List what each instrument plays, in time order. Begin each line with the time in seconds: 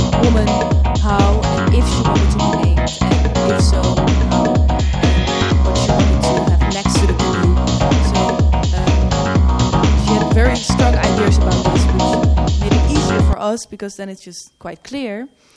0.12 slap bass F#1, clav F#3 A#3 C#4 D#4, closed hi-hat, tambourine, high conga
0.23 slap bass B1, kick, snare, closed hi-hat, tambourine
0.37 cross-stick, closed hi-hat, low conga
0.47 clav F#3 A#3 B3 D#4, open hi-hat, tambourine
0.61 cross-stick, closed hi-hat, tambourine, high conga
0.71 kick, closed hi-hat, tambourine
0.84 slap bass G#1, clav F#3 A#3 B3 D#4, closed hi-hat, high conga
0.95 kick, open hi-hat, tambourine
1.09 slap bass F#1, closed hi-hat, tambourine
1.19 clav F#3 A#3 B3 D#4, kick, snare, closed hi-hat, tambourine
1.32 closed hi-hat, low conga
1.42 slap bass G#1, clav F#3 A#3 C#4 G#4, open hi-hat, tambourine
1.57 slap bass F#2, closed hi-hat, tambourine
1.67 slap bass B1, kick, closed hi-hat, tambourine
1.80 clav F#3 A#3 C#4 D#4, closed hi-hat, tambourine
1.91 open hi-hat, tambourine, low conga
2.04 slap bass F#1, clav F#3 A#3 C#4 D#4, closed hi-hat, tambourine, high conga
2.15 slap bass C#2, kick, snare, closed hi-hat, tambourine
2.28 closed hi-hat, low conga
2.39 clav E3 G#3 B3 D#4, open hi-hat, tambourine
2.53 cross-stick, closed hi-hat, tambourine, high conga
2.63 muted slap bass stroke, kick, closed hi-hat, tambourine
2.76 slap bass A#2, clav E3 G#3 B3 D#4, closed hi-hat, high conga
2.87 open hi-hat, tambourine
3.01 slap bass B1, closed hi-hat, tambourine
3.11 clav E3 G#3 B3 D#4, kick, snare, closed hi-hat, tambourine
3.25 cross-stick, closed hi-hat, low conga
3.35 slap bass B1, clav F#3 A#3 C#4 G#4, open hi-hat, tambourine
3.49 slap bass F#2, closed hi-hat, tambourine
3.59 slap bass B1, kick, closed hi-hat, tambourine
3.72 clav F#3 A#3 C#4 D#4, closed hi-hat, tambourine
3.83 open hi-hat, tambourine, low conga
3.97 slap bass F#1, clav F#3 A#3 C#4 D#4, closed hi-hat, tambourine, high conga
4.07 slap bass B1, kick, snare, closed hi-hat, tambourine
4.20 cross-stick, closed hi-hat, tambourine, low conga
4.31 clav F#3 A#3 B3 D#4, open hi-hat, tambourine
4.45 cross-stick, closed hi-hat, tambourine, high conga
4.55 kick, closed hi-hat, tambourine, reverse cymbal
4.68 slap bass G#1, clav F#3 A#3 B3 D#4, closed hi-hat, tambourine, high conga
4.79 kick, open hi-hat, tambourine
4.93 slap bass F#1, closed hi-hat, tambourine
5.02 clav F#3 A#3 B3 D#4, kick, snare, closed hi-hat, tambourine
5.17 closed hi-hat, high conga, low conga
5.27 clav F#3 A#3 C#4 G#4, muted slap bass stroke, open hi-hat, tambourine
5.41 slap bass F#2, closed hi-hat, tambourine
5.51 slap bass B1, kick, closed hi-hat, ride, tambourine
5.64 clav F#3 A#3 C#4 D#4, closed hi-hat, tambourine
5.75 open hi-hat, ride, tambourine, low conga
5.88 slap bass F#1, clav F#3 A#3 C#4 D#4, closed hi-hat, tambourine, high conga
5.99 slap bass C#2, kick, snare, closed hi-hat, tambourine
6.13 closed hi-hat, low conga
6.23 clav E3 G#3 B3 D#4, open hi-hat, ride, tambourine
6.37 cross-stick, closed hi-hat, tambourine, high conga
6.47 muted slap bass stroke, kick, closed hi-hat, ride, tambourine
6.60 slap bass A#2, clav E3 G#3 B3 D#4, closed hi-hat, high conga
6.70 open hi-hat, ride, tambourine
6.85 slap bass B1, closed hi-hat, tambourine
6.95 clav E3 G#3 B3 D#4, kick, snare, closed hi-hat, ride, tambourine
7.09 cross-stick, closed hi-hat, low conga
7.19 slap bass B1, clav F#3 A#3 C#4 G#4, open hi-hat, ride, tambourine
7.33 slap bass F#2, closed hi-hat, tambourine
7.43 slap bass B1, kick, closed hi-hat, ride, tambourine
7.56 clav F#3 A#3 C#4 D#4, closed hi-hat, tambourine
7.67 open hi-hat, ride, tambourine, low conga
7.80 slap bass F#1, clav F#3 A#3 C#4 D#4, closed hi-hat, tambourine, high conga
7.91 slap bass B1, kick, snare, closed hi-hat, ride, tambourine
8.05 cross-stick, closed hi-hat, low conga
8.14 clav F#3 A#3 B3 D#4, open hi-hat, ride, tambourine
8.29 cross-stick, closed hi-hat, tambourine, high conga
8.39 kick, closed hi-hat, ride, tambourine
8.52 slap bass G#1, clav F#3 A#3 B3 D#4, closed hi-hat, high conga
8.63 kick, open hi-hat, ride, tambourine
8.76 slap bass F#1, closed hi-hat, tambourine
8.87 clav F#3 A#3 B3 D#4, kick, snare, closed hi-hat, ride, tambourine
9.01 closed hi-hat, low conga
9.11 slap bass G#1, clav F#3 A#3 C#4 G#4, open hi-hat, ride, tambourine
9.25 slap bass F#2, closed hi-hat
9.35 slap bass B1, kick, closed hi-hat, ride, tambourine
9.48 clav F#3 A#3 C#4 D#4, closed hi-hat, tambourine
9.59 open hi-hat, ride, tambourine, low conga
9.73 slap bass F#1, clav F#3 A#3 C#4 D#4, closed hi-hat, tambourine, high conga
9.83 slap bass C#2, kick, snare, closed hi-hat, ride, tambourine
9.97 closed hi-hat, low conga
10.07 clav E3 G#3 B3 D#4, open hi-hat, ride, tambourine
10.20 cross-stick, closed hi-hat, tambourine, high conga
10.31 muted slap bass stroke, kick, closed hi-hat, ride, tambourine
10.45 slap bass A#2, clav E3 G#3 B3 D#4, closed hi-hat, high conga
10.55 open hi-hat, ride, tambourine
10.69 slap bass B1, closed hi-hat, tambourine
10.79 clav E3 G#3 B3 D#4, kick, snare, closed hi-hat, ride, tambourine
10.93 cross-stick, closed hi-hat, low conga
11.03 slap bass B1, clav F#3 A#3 C#4 G#4, open hi-hat, ride, tambourine
11.17 slap bass F#2, closed hi-hat, tambourine
11.27 slap bass B1, kick, closed hi-hat, ride, tambourine
11.41 clav F#3 A#3 C#4 D#4, closed hi-hat, tambourine
11.50 open hi-hat, ride, tambourine, low conga
11.65 slap bass F#1, clav F#3 A#3 C#4 D#4, closed hi-hat, tambourine, high conga
11.75 slap bass B1, kick, snare, closed hi-hat, ride, tambourine
11.89 cross-stick, closed hi-hat, tambourine, low conga
11.99 clav F#3 A#3 B3 D#4, open hi-hat, ride, tambourine
12.12 cross-stick, closed hi-hat, tambourine, high conga
12.23 kick, closed hi-hat, ride, tambourine
12.36 slap bass G#1, clav F#3 A#3 B3 D#4, closed hi-hat, high conga
12.47 kick, open hi-hat, ride, tambourine
12.61 slap bass F#1, closed hi-hat, tambourine
12.71 clav F#3 A#3 B3 D#4, kick, snare, closed hi-hat, ride, tambourine
12.84 closed hi-hat, high conga, low conga
12.95 slap bass G#1, clav F#3 A#3 C#4 G#4, open hi-hat, ride, tambourine
13.09 slap bass F#2, closed hi-hat, tambourine
13.19 slap bass B1, kick, closed hi-hat, ride, tambourine